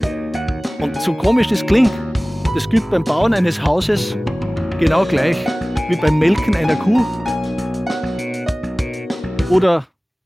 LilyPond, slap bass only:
\new Staff \with { instrumentName = "Slap bass" } { \clef bass \time 4/4 \key b \major \tempo 4 = 99 dis,8 dis,8 r16 dis,16 dis8 r16 dis,16 dis8 dis,8 g,,8 | gis,,8 gis,,8 r16 gis,,16 gis,8 r16 gis,,16 gis,8 fis,,16 gis,,16 a,,16 ais,,16 | b,,8 b,,8 r16 b,,16 b,8 r16 b,,16 b,8 fis,8 ais,,8 | b,,8 b,,8 r16 b,,16 b,8 r16 b,,16 b,8 r16 b,,16 b,,16 ais,,16 | }